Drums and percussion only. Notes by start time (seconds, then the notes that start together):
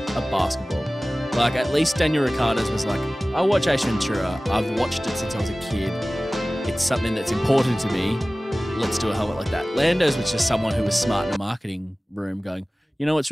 0.08 snare, clap, closed hi-hat
0.39 kick, open hi-hat
0.71 kick, closed hi-hat
0.86 mid tom
1.02 open hi-hat
1.33 snare, clap, closed hi-hat
1.64 kick, open hi-hat
1.96 kick, closed hi-hat
2.27 open hi-hat
2.43 mid tom
2.58 snare, clap, closed hi-hat
2.90 open hi-hat
3.21 kick, closed hi-hat
3.52 kick, open hi-hat, mid tom
3.83 snare, clap, closed hi-hat
4.15 open hi-hat
4.46 kick, closed hi-hat
4.77 open hi-hat
5.08 snare, clap, closed hi-hat
5.39 kick, open hi-hat
5.71 kick, closed hi-hat
5.86 mid tom
6.02 open hi-hat
6.33 snare, clap, closed hi-hat
6.64 kick, open hi-hat
6.96 kick, closed hi-hat
7.27 open hi-hat
7.43 mid tom
7.59 snare, clap, closed hi-hat
7.90 open hi-hat
8.21 kick, closed hi-hat
8.52 kick, open hi-hat, mid tom
8.84 snare, clap, closed hi-hat
9.15 open hi-hat
9.46 kick, closed hi-hat
9.77 open hi-hat
10.08 snare, clap, closed hi-hat
10.39 kick, open hi-hat
10.71 kick, closed hi-hat
10.86 mid tom
11.02 open hi-hat
11.33 snare, clap, closed hi-hat